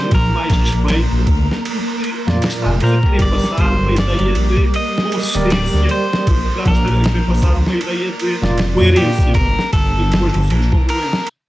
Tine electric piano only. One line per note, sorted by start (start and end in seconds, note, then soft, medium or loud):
0.00 0.10 D5 medium
2.26 2.77 A#2 medium
2.26 2.77 A#3 medium
2.26 2.77 F4 medium
2.26 2.78 D5 medium
2.82 2.98 A#2 medium
2.82 2.98 A#3 medium
2.82 2.99 F4 medium
2.82 2.99 C5 medium
3.04 5.29 G3 medium
3.04 5.29 G4 medium
3.04 5.30 A#4 medium
5.34 6.25 G3 medium
5.34 6.25 G4 medium
5.34 6.26 A#4 medium
5.34 6.26 D5 medium
8.41 9.33 A#2 medium
8.41 9.33 A#3 medium
8.41 9.33 F4 medium
8.41 9.34 D5 medium